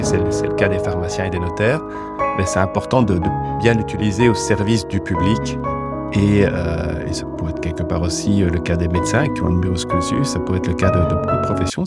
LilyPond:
\new Staff \with { instrumentName = "Grand piano" } { \time 3/4 \key cis \minor \tempo 4 = 63 << { gis2 <cis'' cis''' b''' dis''''>4 | <gis' gis''>4 <ais' ais''>4 <b' b''>8 <cis'' cis'''>8~ | <cis'' cis'''>4. r4. | <b' b''>4 <cis'' cis'''>4 <dis'' dis'''>8 <e'' e'''>8 | } \\ { gis,,16 b'16 dis''16 fis''16 gis''16 b''16 dis'''16 b''16 gis''16 dis''16 b'16 dis,16 | cis,16 cis'16 ais'16 e'16 fis'16 e'16 ais'16 e'16 cis,16 b16 gis'16 dis'16 | cis,16 b16 fis'16 dis'16 e'16 dis'16 fis'16 dis'16 e16 b16 fis'16 dis'16 | gis,,16 b16 fis'16 b16 cis'16 b16 fis'16 b16 fis,,16 a16 fis'16 cis'16 | } >> }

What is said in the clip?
et c'est le cas des pharmaciens et des notaires, beh, c'est important de bien l'utiliser au service du public Et, euh, et ça pourrait être quelque part aussi euh, le cas des médecins qui ont un numerus clausus, ça pourrait être le cas de, beaucoup de professions,